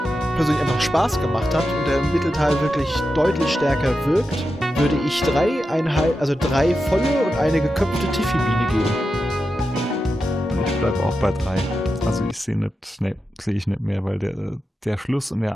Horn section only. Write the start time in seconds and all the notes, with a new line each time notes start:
Already playing: F#3 B3 D#4 B4
1.12 F#3 A#3 C#4 C#5
2.94 B3 A#4 D#5 A#5
4.75 G#3 C#4 F4 C#5
5.21 G#3 C#4 F4 C#5
5.96 G#3 C#4 F4 C#5
6.40 G#3 C#4 F4 C#5
6.57 F#3 A#3 C#4 A#4
8.39 F#3 B3 D#4 B4
10.19 F#3 A#3 C#4 A#4
12.01 A#3 C#4 F4 C#5